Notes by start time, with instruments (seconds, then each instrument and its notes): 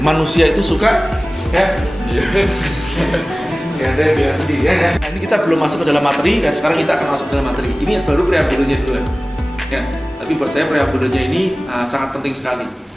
Already playing: 808-style bass A1, grand piano F#3 C#4 E4 A4, string section F#4 C#5 E5 A5
0.04 nylon-string guitar F#4
0.25 nylon-string guitar E4
0.37 808-style bass F#1, kick
0.59 cross-stick
0.69 808-style bass F#1, nylon-string guitar G4, kick
0.91 nylon-string guitar F#4
1.12 808-style bass F#1, kick
1.24 nylon-string guitar E4
1.34 808-style bass F#2
1.46 808-style bass F#1, kick
1.56 nylon-string guitar F#4, clap
1.75 808-style bass F#1, grand piano B3 G4, nylon-string guitar D4, string section G4 B4 D5, kick
1.82 grand piano A4
2.00 nylon-string guitar B3
2.11 808-style bass F#1, kick
2.21 808-style bass F#1
2.43 808-style bass A1, nylon-string guitar B3, kick
2.64 clap
2.76 nylon-string guitar D4
2.97 nylon-string guitar E4
3.30 nylon-string guitar F#4
3.51 nylon-string guitar E4
3.74 nylon-string guitar D4
3.85 808-style bass F#2, kick, cross-stick
4.06 808-style bass A2, cross-stick
4.17 808-style bass F#2, nylon-string guitar F#4, kick
4.39 nylon-string guitar E4
4.60 808-style bass F#2, nylon-string guitar D4, kick
4.82 nylon-string guitar D4
4.93 808-style bass F#1, kick
5.04 clap
5.15 808-style bass F#2
5.22 grand piano F#3 C#4, nylon-string guitar E4, string section F#4 C#5 E5 A5
5.27 grand piano E4 A4, closed hi-hat
5.47 nylon-string guitar C#4
5.58 closed hi-hat
5.91 nylon-string guitar C#4, closed hi-hat
6.12 clap, closed hi-hat
6.20 closed hi-hat
6.24 808-style bass C#2, nylon-string guitar E4, closed hi-hat
6.34 808-style bass F#1
6.45 nylon-string guitar F#4, closed hi-hat
6.77 nylon-string guitar G4, closed hi-hat
6.99 nylon-string guitar F#4, closed hi-hat
7.21 nylon-string guitar E4
7.32 808-style bass F#1, kick, closed hi-hat
7.54 cross-stick
7.64 808-style bass F#1, nylon-string guitar G4, kick, closed hi-hat
7.86 nylon-string guitar F#4, closed hi-hat
7.92 closed hi-hat
7.98 closed hi-hat
8.03 closed hi-hat
8.08 808-style bass F#1, kick
8.19 nylon-string guitar E4, closed hi-hat
8.30 808-style bass F#2
8.41 808-style bass F#1, kick, closed hi-hat
8.51 nylon-string guitar F#4, clap, closed hi-hat
8.63 closed hi-hat
8.70 808-style bass F#1, grand piano B3 G4, nylon-string guitar D4, string section G4 B4 D5, kick, closed hi-hat
8.78 grand piano A4
8.95 nylon-string guitar B3
9.06 808-style bass F#1, kick, closed hi-hat
9.17 808-style bass F#1
9.38 808-style bass A1, nylon-string guitar B3, kick, closed hi-hat
9.60 clap, closed hi-hat
9.67 closed hi-hat
9.72 nylon-string guitar D4, closed hi-hat
9.93 nylon-string guitar E4, closed hi-hat
10.25 nylon-string guitar F#4, closed hi-hat
10.47 nylon-string guitar E4, closed hi-hat
10.70 nylon-string guitar D4
10.80 808-style bass F#2, kick, cross-stick, closed hi-hat
11.02 808-style bass A2, cross-stick
11.12 808-style bass F#2, nylon-string guitar F#4, kick, closed hi-hat
11.35 nylon-string guitar E4
11.56 nylon-string guitar D4
11.77 nylon-string guitar D4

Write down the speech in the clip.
Manusia itu suka ya. Ya ada yang bilang sendiri ya, ya. Nah ini kita belum masuk ke dalam materi. Dan sekarang kita akan masuk ke dalam materi. Ini baru preambulnya dulu ya tapi buat saya preambulnya ini uh, sangat penting sekali.